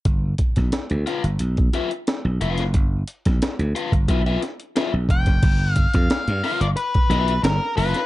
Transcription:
0.05 0.33 G1 medium
0.05 kick loud
0.05 closed hi-hat medium
0.38 kick medium
0.38 closed hi-hat medium
0.56 0.70 B1 medium
0.56 kick medium
0.56 snare soft
0.56 closed hi-hat medium
0.72 snare medium
0.72 closed hi-hat medium
0.90 1.04 D2 medium
0.90 closed hi-hat soft
1.06 1.21 F4 medium
1.06 1.22 B4 medium
1.06 1.22 F5 medium
1.06 snare soft
1.06 closed hi-hat medium
1.24 1.37 G1 medium
1.24 closed hi-hat medium
1.39 1.68 B1 medium
1.39 closed hi-hat medium
1.57 kick medium
1.57 closed hi-hat soft
1.73 1.89 F4 medium
1.73 1.89 B4 medium
1.73 1.89 E5 medium
1.73 snare soft
1.73 closed hi-hat medium
1.91 closed hi-hat soft
2.07 snare loud
2.07 closed hi-hat medium
2.25 2.38 B1 medium
2.41 2.59 F1 medium
2.41 2.62 F4 medium
2.41 2.62 B4 medium
2.41 2.62 F5 medium
2.41 closed hi-hat medium
2.58 2.74 F#1 medium
2.58 snare soft
2.58 closed hi-hat soft
2.74 3.02 G1 loud
2.74 kick loud
2.74 closed hi-hat medium
3.08 closed hi-hat medium
3.25 3.39 B1 medium
3.25 kick medium
3.25 snare soft
3.25 closed hi-hat medium
3.42 snare loud
3.42 closed hi-hat medium
3.59 3.72 D2 medium
3.59 closed hi-hat soft
3.75 3.90 F4 medium
3.75 3.91 B4 medium
3.75 3.91 F5 medium
3.75 closed hi-hat medium
3.92 4.06 G1 medium
3.92 kick medium
3.92 closed hi-hat soft
4.08 4.36 B1 medium
4.08 4.20 F4 medium
4.08 4.21 B4 medium
4.08 4.21 E5 medium
4.08 kick medium
4.08 closed hi-hat loud
4.26 4.41 F4 medium
4.26 4.40 B4 medium
4.26 4.40 E5 medium
4.26 closed hi-hat soft
4.42 snare soft
4.42 closed hi-hat medium
4.60 closed hi-hat soft
4.76 4.91 F4 medium
4.76 4.91 B4 medium
4.76 4.92 E5 medium
4.76 snare loud
4.76 closed hi-hat medium
4.94 5.07 B1 medium
5.09 5.27 F1 medium
5.09 5.74 G5 loud
5.09 kick medium
5.09 closed hi-hat medium
5.26 5.40 F#1 medium
5.26 kick medium
5.26 snare soft
5.26 closed hi-hat soft
5.43 5.86 G1 loud
5.43 kick loud
5.43 closed hi-hat medium
5.43 crash medium
5.74 5.95 F5 loud
5.74 kick medium
5.74 closed hi-hat medium
5.94 6.07 F2 medium
5.94 6.61 F5 medium
5.94 kick loud
5.94 snare soft
5.94 closed hi-hat medium
6.10 muted slap bass stroke soft
6.10 snare loud
6.10 closed hi-hat medium
6.28 6.41 G2 loud
6.28 closed hi-hat soft
6.44 6.64 F4 medium
6.44 6.65 B4 medium
6.44 6.65 F5 medium
6.44 snare soft
6.44 open hi-hat medium
6.61 6.74 G1 medium
6.61 6.67 D5 medium
6.61 closed hi-hat medium
6.76 7.43 B4 medium
6.76 closed hi-hat loud
6.94 kick loud
6.94 closed hi-hat soft
7.10 7.38 B1 medium
7.10 7.31 F4 medium
7.10 7.31 B4 medium
7.10 7.32 E5 medium
7.10 snare soft
7.10 closed hi-hat medium
7.28 closed hi-hat soft
7.43 7.58 G1 medium
7.43 7.77 A#4 medium
7.43 snare loud
7.43 closed hi-hat loud
7.77 7.92 F#1 medium
7.77 7.98 F4 medium
7.77 8.06 B4 medium
7.77 7.99 B4 medium
7.77 7.99 F5 medium
7.77 open hi-hat medium
7.94 snare soft
7.94 closed hi-hat medium

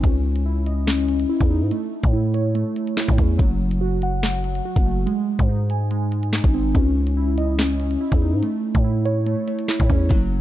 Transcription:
0.03 1.25 C#2 loud
0.03 0.86 C#4 medium
0.03 kick loud
0.03 closed hi-hat medium
0.36 closed hi-hat medium
0.46 1.28 E4 medium
0.66 1.72 D#5 medium
0.66 closed hi-hat medium
0.87 1.07 C#4 medium
0.87 snare loud
0.87 clap medium
0.87 closed hi-hat medium
1.08 1.71 C#4 medium
1.08 closed hi-hat medium
1.20 closed hi-hat medium
1.29 1.71 E4 medium
1.40 1.63 E2 loud
1.40 kick loud
1.40 closed hi-hat medium
1.50 1.71 D#4 medium
1.62 1.71 G#2 loud
1.71 2.54 A3 medium
1.71 closed hi-hat medium
2.03 2.64 A2 loud
2.03 kick loud
2.03 closed hi-hat medium
2.13 2.96 E4 medium
2.34 3.39 C#5 medium
2.34 closed hi-hat medium
2.55 2.75 A3 medium
2.55 closed hi-hat medium
2.76 3.39 A3 medium
2.76 closed hi-hat medium
2.87 closed hi-hat medium
2.97 3.39 E4 medium
2.97 snare loud
2.97 clap medium
2.97 closed hi-hat medium
3.08 3.18 A2 loud
3.08 kick loud
3.18 3.38 E2 loud
3.18 3.39 C#4 medium
3.18 kick medium
3.18 closed hi-hat medium
3.38 4.61 F#1 loud
3.38 4.22 F#3 loud
3.38 kick loud
3.38 closed hi-hat medium
3.71 closed hi-hat medium
3.81 4.64 F#4 medium
4.02 5.08 F#5 medium
4.02 closed hi-hat medium
4.23 4.43 F#3 medium
4.23 snare loud
4.23 clap medium
4.23 closed hi-hat medium
4.44 5.07 F#3 medium
4.44 closed hi-hat medium
4.55 closed hi-hat medium
4.65 5.07 F#4 medium
4.76 5.06 F#1 loud
4.76 kick loud
4.76 closed hi-hat medium
4.86 5.07 A3 medium
5.06 5.90 G#3 medium
5.06 closed hi-hat medium
5.39 6.40 G#2 loud
5.39 kick loud
5.39 closed hi-hat medium
5.49 6.32 D#4 medium
5.70 6.75 G#5 medium
5.70 closed hi-hat medium
5.91 6.10 G#3 medium
5.91 closed hi-hat medium
6.11 6.75 G#3 medium
6.11 closed hi-hat medium
6.23 closed hi-hat medium
6.33 6.75 D#4 medium
6.33 snare loud
6.33 clap medium
6.33 closed hi-hat medium
6.44 6.74 G#1 loud
6.44 kick loud
6.54 6.75 C4 medium
6.54 open hi-hat medium
6.74 7.97 C#2 loud
6.74 7.57 C#4 medium
6.74 kick loud
6.74 closed hi-hat medium
7.07 closed hi-hat medium
7.17 7.99 E4 medium
7.38 8.43 D#5 medium
7.38 closed hi-hat medium
7.58 7.78 C#4 medium
7.58 snare loud
7.58 clap medium
7.58 closed hi-hat medium
7.80 8.43 C#4 medium
7.80 closed hi-hat medium
7.91 closed hi-hat medium
8.01 8.43 E4 medium
8.12 8.34 E2 loud
8.12 kick loud
8.12 closed hi-hat medium
8.22 8.43 D#4 medium
8.33 8.42 G#2 loud
8.43 9.25 A3 medium
8.43 closed hi-hat medium
8.75 9.35 A2 loud
8.75 kick loud
8.75 closed hi-hat medium
8.84 9.67 E4 medium
9.05 10.10 C#5 medium
9.05 closed hi-hat medium
9.26 9.46 A3 medium
9.26 closed hi-hat medium
9.47 10.10 A3 medium
9.47 closed hi-hat medium
9.59 closed hi-hat medium
9.68 10.10 E4 medium
9.68 snare loud
9.68 clap medium
9.68 closed hi-hat medium
9.80 9.89 A2 loud
9.80 kick loud
9.90 10.10 E2 loud
9.90 10.11 C#4 medium
9.90 kick loud
9.90 closed hi-hat medium
10.09 10.41 F#1 loud
10.09 10.41 F#3 loud
10.09 kick loud
10.09 closed hi-hat medium

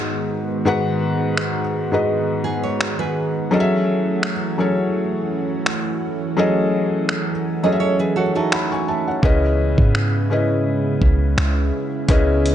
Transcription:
0.00 0.65 G#2 medium
0.00 3.48 D#3 medium
0.00 0.66 G#3 medium
0.00 3.48 G#3 medium
0.00 3.48 B3 medium
0.00 0.66 F#4 medium
0.00 9.19 F#4 medium
0.00 0.67 B4 medium
0.00 1.94 D#5 medium
0.00 impact medium
0.65 1.59 G#2 loud
0.65 1.60 G#3 medium
0.65 1.60 F#4 medium
0.65 1.60 B4 medium
0.65 1.61 F#5 loud
1.37 finger snap loud
1.92 2.98 G#2 medium
1.92 2.98 G#3 medium
1.92 2.98 F#4 medium
1.92 2.99 B4 medium
1.92 2.99 D#5 medium
2.44 2.63 G#4 medium
2.63 2.97 C#5 medium
2.81 finger snap loud
2.99 3.49 G#4 medium
2.99 3.49 B4 medium
3.51 9.19 E3 medium
3.51 4.31 F#3 loud
3.51 9.19 A3 medium
3.51 9.19 C#4 medium
3.51 4.32 C#4 medium
3.51 4.32 G#4 medium
3.51 4.32 A4 medium
3.51 3.60 D#5 medium
3.60 4.36 E5 loud
4.23 finger snap loud
4.58 5.64 F#3 medium
4.58 5.65 C#4 medium
4.58 5.65 G#4 medium
4.58 5.65 A4 medium
4.58 5.66 C#5 medium
5.66 finger snap loud
6.37 7.31 F#3 loud
6.37 7.31 C#4 medium
6.37 7.31 G#4 medium
6.37 7.32 A4 medium
6.37 7.32 D#5 loud
7.09 finger snap loud
7.63 8.69 F#3 medium
7.63 8.70 C#4 medium
7.63 8.70 G#4 medium
7.63 8.70 A4 medium
7.63 7.80 B4 medium
7.63 7.79 D#5 medium
7.63 7.71 D#5 medium
7.72 8.20 E5 medium
7.80 7.99 A4 medium
7.80 7.98 C#5 medium
7.99 8.15 G#4 medium
7.99 8.15 B4 medium
8.16 8.34 F#4 medium
8.16 8.34 A4 medium
8.16 8.35 C#5 medium
8.16 8.35 F#5 medium
8.35 9.19 D#4 medium
8.35 9.19 F#4 medium
8.35 8.51 E5 medium
8.35 8.51 A5 medium
8.52 8.71 F#5 medium
8.52 8.70 B5 medium
8.52 finger snap loud
8.72 8.87 G#5 medium
8.72 8.87 C#6 medium
8.88 9.06 E5 medium
8.88 9.06 A5 medium
9.08 9.41 C#5 medium
9.08 9.41 F#5 medium
9.22 9.76 C#2 loud
9.22 10.03 C#3 medium
9.22 12.54 C#3 medium
9.22 12.54 G#3 medium
9.22 12.54 B3 medium
9.22 10.03 C#4 medium
9.22 12.54 E4 medium
9.22 10.03 E4 medium
9.22 10.04 B4 medium
9.22 10.04 D#5 loud
9.22 kick loud
9.78 10.98 G#2 loud
9.78 kick loud
9.95 finger snap loud
10.30 11.36 C#3 medium
10.30 11.36 C#4 medium
10.30 11.37 E4 medium
10.30 11.37 B4 medium
10.30 11.37 D#5 medium
11.02 11.36 C#2 loud
11.02 kick medium
11.38 11.72 C#2 loud
11.38 finger snap loud
12.08 12.54 C#2 loud
12.08 12.54 C#3 loud
12.08 12.54 C#4 loud
12.08 12.54 E4 medium
12.08 12.54 B4 medium
12.08 12.54 D#5 loud
12.08 kick loud
12.08 closed hi-hat medium
12.46 closed hi-hat medium

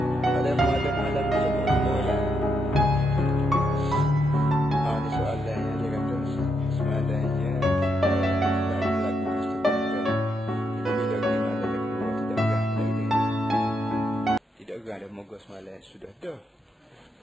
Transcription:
0.00 0.64 B0 medium
0.00 0.64 B1 medium
0.00 0.26 B3 medium
0.00 0.26 D4 medium
0.00 0.27 F#4 medium
0.00 0.24 F#5 loud
0.00 0.25 G#5 medium
0.00 0.64 A5 loud
0.24 0.58 B3 medium
0.24 0.58 D4 medium
0.24 0.58 F#4 medium
0.24 0.60 F#5 loud
0.58 0.94 C1 medium
0.58 0.96 C2 medium
0.58 1.32 F5 loud
0.97 1.30 G#3 medium
0.97 1.30 D#4 medium
0.97 1.30 G#4 medium
1.32 1.67 G#3 medium
1.32 1.67 D#4 medium
1.32 1.67 G#4 medium
1.32 1.69 D#5 loud
1.67 2.05 C1 medium
1.67 2.05 C2 medium
1.67 2.78 F#5 loud
2.06 2.39 G#3 medium
2.06 2.40 D#4 medium
2.06 2.40 G#4 medium
2.41 2.75 G#3 medium
2.41 2.75 D#4 medium
2.41 2.76 G#4 medium
2.73 3.13 C#1 medium
2.73 3.12 C#2 medium
2.73 3.53 G#5 loud
3.17 3.52 F3 medium
3.17 3.52 C#4 medium
3.17 3.52 G#4 medium
3.52 3.90 F3 medium
3.52 3.90 C#4 medium
3.52 3.90 G#4 medium
3.52 3.92 C#6 loud
3.92 4.32 D1 medium
3.92 4.32 D2 medium
3.92 4.52 B5 medium
4.33 4.69 A3 soft
4.33 4.69 C#4 soft
4.33 4.69 F#4 medium
4.51 4.72 A5 medium
4.71 5.10 A3 soft
4.71 5.10 C#4 soft
4.71 5.10 F#4 medium
4.71 5.13 G#5 medium
5.12 5.54 C#1 medium
5.12 5.54 C#2 medium
5.12 6.37 F#5 medium
5.55 5.93 A3 soft
5.55 5.93 C#4 soft
5.55 5.93 F#4 soft
5.96 6.34 A3 soft
5.96 6.34 C#4 soft
5.96 6.35 F#4 soft
6.38 6.78 C#1 medium
6.38 6.78 C#2 medium
6.79 7.17 G#3 soft
6.79 7.17 C#4 soft
6.79 7.17 F4 soft
7.23 7.60 G#3 soft
7.23 7.60 C#4 soft
7.23 7.60 F4 soft
7.62 8.03 F#2 medium
7.62 7.83 C#5 loud
7.82 8.03 E5 medium
8.03 8.40 A3 medium
8.03 8.41 C#4 soft
8.03 8.41 F#4 medium
8.03 8.23 D5 medium
8.23 8.43 E5 medium
8.42 8.80 A3 medium
8.42 8.80 C#4 medium
8.42 8.81 F#4 medium
8.42 8.83 F#5 loud
8.82 9.21 A3 medium
8.82 9.21 C#4 medium
8.82 9.21 F#4 medium
8.82 9.65 E5 loud
9.25 9.62 A3 medium
9.25 9.63 C#4 soft
9.25 9.63 F#4 medium
9.65 10.03 A3 medium
9.65 10.03 C#4 medium
9.65 10.03 F#4 medium
9.65 10.06 D5 medium
10.05 10.46 A2 medium
10.05 10.85 C#5 medium
10.48 10.82 A3 medium
10.48 10.82 C#4 medium
10.48 10.82 F#4 medium
10.85 11.21 A3 medium
10.85 11.21 C#4 medium
10.85 11.22 F#4 medium
10.85 11.23 B4 medium
11.23 11.58 A3 medium
11.23 11.59 C#4 medium
11.23 11.59 F#4 medium
11.23 12.39 C#5 medium
11.63 11.97 A3 medium
11.63 11.97 C#4 medium
11.63 11.97 F#4 medium
12.01 12.35 A3 medium
12.01 12.36 C#4 medium
12.01 12.36 F#4 medium
12.37 12.75 A2 medium
12.37 13.14 E5 loud
12.76 13.10 A3 medium
12.76 13.11 C#4 medium
12.76 13.11 E4 medium
13.11 13.48 A3 medium
13.11 13.49 C#4 medium
13.11 13.49 E4 medium
13.11 13.51 A5 loud
13.50 13.87 A3 medium
13.50 13.87 C#4 medium
13.50 13.87 E4 medium
13.50 14.28 G#5 loud
13.91 14.26 A3 medium
13.91 14.26 C#4 medium
13.91 14.26 E4 medium
14.27 14.38 A3 medium
14.27 14.38 C#4 medium
14.27 14.38 E4 medium
14.27 14.38 F#5 loud

